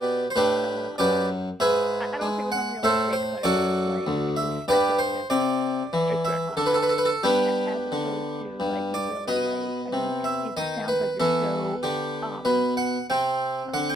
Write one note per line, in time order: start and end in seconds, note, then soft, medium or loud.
0.00 0.24 B2 medium
0.00 0.26 G4 medium
0.00 0.26 B4 medium
0.00 0.21 D5 medium
0.30 0.37 C5 medium
0.36 0.85 A2 medium
0.36 0.94 D4 medium
0.36 0.94 G4 medium
0.36 0.88 B4 medium
0.98 1.48 F#2 medium
0.98 1.27 G4 medium
0.98 1.27 B4 medium
0.98 1.24 D5 medium
1.60 2.09 G#2 medium
1.60 2.48 G#4 medium
1.60 2.48 B4 medium
1.60 2.38 E5 loud
2.21 2.70 G#3 medium
2.52 2.82 F#5 medium
2.83 3.32 A2 medium
2.83 3.12 A4 medium
2.83 3.12 C5 medium
2.83 3.09 E5 loud
3.13 3.44 C5 loud
3.43 3.94 F#2 medium
3.43 4.34 F#4 medium
3.43 4.34 A4 medium
3.43 4.23 D5 loud
4.07 4.56 D2 medium
4.37 4.63 E5 medium
4.68 5.18 G2 medium
4.68 4.98 G4 medium
4.68 4.98 B4 medium
4.68 4.95 D5 loud
4.99 5.26 C5 loud
5.30 5.81 C3 medium
5.30 6.26 D5 loud
5.93 6.45 E3 medium
6.25 6.53 E5 loud
6.57 7.11 D3 medium
6.57 6.66 A4 medium
6.66 6.75 B4 medium
6.74 6.83 A4 medium
6.83 6.91 B4 medium
6.89 6.99 A4 medium
6.98 7.07 B4 medium
7.05 7.24 A4 loud
7.23 7.72 G3 medium
7.23 8.90 B3 medium
7.23 8.90 D4 medium
7.23 8.68 G4 medium
7.92 8.39 D3 medium
8.60 9.07 G2 medium
8.94 9.22 D5 medium
9.28 9.79 B2 medium
9.28 11.17 B3 soft
9.28 10.10 D#5 medium
9.93 10.44 C3 soft
10.24 10.52 E5 medium
10.57 11.08 D#3 soft
10.57 10.84 D#5 medium
10.88 11.15 B4 medium
11.20 11.70 E3 medium
11.20 13.05 B3 soft
11.20 11.73 A4 medium
11.83 12.34 D3 soft
11.83 12.46 G4 medium
12.45 12.96 B2 soft
12.45 12.72 B4 medium
12.77 13.04 F#5 medium
13.10 13.61 C3 medium
13.10 13.95 C4 soft
13.10 13.64 G5 medium
13.74 13.95 D3 medium
13.74 13.89 F#5 medium
13.90 13.95 G5 medium